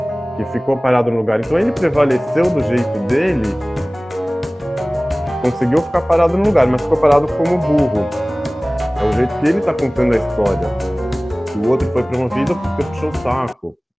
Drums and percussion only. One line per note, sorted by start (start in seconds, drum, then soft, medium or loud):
1.43 high bongo medium
1.43 high conga soft
1.43 maracas medium
1.60 high conga soft
1.60 maracas soft
1.76 high bongo medium
1.76 high conga medium
1.76 maracas medium
1.94 high conga soft
1.94 maracas soft
2.10 high bongo medium
2.10 high conga soft
2.10 maracas medium
2.27 high conga soft
2.27 maracas soft
2.43 high bongo medium
2.43 low bongo medium
2.43 high conga medium
2.43 maracas medium
2.60 high conga medium
2.60 maracas soft
2.76 high bongo medium
2.76 high conga soft
2.76 maracas medium
2.93 high bongo soft
2.93 high conga soft
2.93 maracas soft
3.09 high bongo medium
3.09 high conga medium
3.09 maracas medium
3.27 high bongo soft
3.27 high conga soft
3.27 maracas soft
3.44 high bongo medium
3.44 high conga soft
3.44 maracas medium
3.60 high bongo soft
3.60 high conga soft
3.60 maracas soft
3.76 high bongo medium
3.76 low bongo medium
3.76 high conga medium
3.76 maracas medium
3.94 maracas soft
4.11 high bongo medium
4.11 high conga soft
4.11 maracas medium
4.27 high conga soft
4.27 maracas soft
4.43 high bongo medium
4.43 high conga medium
4.43 maracas medium
4.60 high conga soft
4.60 maracas soft
4.77 high bongo medium
4.77 high conga soft
4.77 maracas medium
4.94 high conga soft
4.94 maracas soft
5.10 high bongo medium
5.10 low bongo medium
5.10 high conga medium
5.10 maracas medium
5.27 high conga medium
5.27 maracas soft
5.44 high bongo medium
5.44 high conga soft
5.44 maracas medium
5.61 high bongo soft
5.61 high conga soft
5.61 maracas soft
5.77 high bongo medium
5.77 high conga medium
5.77 maracas medium
5.94 high bongo soft
5.94 high conga soft
5.94 maracas soft
6.11 high bongo medium
6.11 high conga soft
6.11 maracas medium
6.28 high bongo soft
6.28 high conga soft
6.28 maracas soft
6.44 high bongo medium
6.44 low bongo medium
6.44 high conga medium
6.44 maracas medium
6.61 high conga medium
6.61 maracas soft
6.78 high bongo medium
6.78 high conga soft
6.78 maracas medium
6.95 high conga soft
6.95 maracas soft
7.12 high bongo medium
7.12 high conga medium
7.12 maracas medium
7.28 high conga soft
7.28 maracas soft
7.45 high bongo medium
7.45 high conga soft
7.45 maracas medium
7.61 high conga soft
7.61 maracas soft
7.78 high bongo medium
7.78 low bongo medium
7.78 high conga medium
7.78 maracas medium
7.95 high conga medium
7.95 maracas soft
8.11 high bongo medium
8.11 high conga soft
8.11 maracas medium
8.28 high bongo soft
8.28 high conga soft
8.28 maracas soft
8.45 high bongo medium
8.45 high conga medium
8.45 maracas medium
8.62 high bongo soft
8.62 high conga soft
8.62 maracas soft
8.79 high bongo medium
8.79 high conga soft
8.79 maracas medium
8.96 high bongo soft
8.96 high conga soft
8.96 maracas soft
9.12 high bongo medium
9.12 low bongo medium
9.12 high conga medium
9.12 maracas medium
9.29 maracas soft
9.46 high bongo medium
9.46 high conga soft
9.46 maracas medium
9.62 high conga soft
9.62 maracas soft
9.79 high bongo medium
9.79 high conga medium
9.79 maracas medium
9.96 high conga soft
9.96 maracas soft
10.13 high bongo medium
10.13 high conga soft
10.13 maracas medium
10.29 high conga soft
10.29 maracas soft
10.46 high bongo medium
10.46 low bongo medium
10.46 high conga medium
10.46 maracas medium
10.62 high conga medium
10.62 maracas soft
10.79 high bongo medium
10.79 high conga soft
10.79 maracas medium
10.96 high bongo soft
10.96 high conga soft
10.96 maracas soft
11.12 high bongo medium
11.12 high conga medium
11.12 maracas medium
11.29 high bongo soft
11.29 high conga soft
11.29 maracas soft
11.46 high bongo medium
11.46 high conga soft
11.46 maracas medium
11.63 high bongo medium
11.63 high conga soft
11.63 maracas soft
11.80 low bongo medium
11.80 high conga medium
11.80 maracas medium
11.97 low bongo medium
11.97 maracas soft
12.13 high bongo medium
12.13 high conga soft
12.13 maracas medium
12.30 high conga soft
12.30 maracas soft
12.47 high bongo medium
12.47 high conga medium
12.47 maracas medium
12.64 high conga soft
12.64 low conga medium
12.64 maracas soft
12.81 high bongo medium
12.81 high conga soft
12.81 low conga medium
12.81 maracas medium
12.98 high conga soft
12.98 maracas soft
13.14 high bongo medium
13.14 low bongo medium
13.14 high conga medium
13.14 maracas medium
13.31 high conga medium
13.31 maracas soft
13.48 high bongo medium
13.48 high conga soft
13.48 maracas medium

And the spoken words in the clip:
que ficou parado no lugar. Então ele prevaleceu do jeito dele, ele conseguiu ficar parado no lugar, mas ficou parado como burro. É o jeito que ele está contando a história. Que o outro foi promovido porque puxou o saco,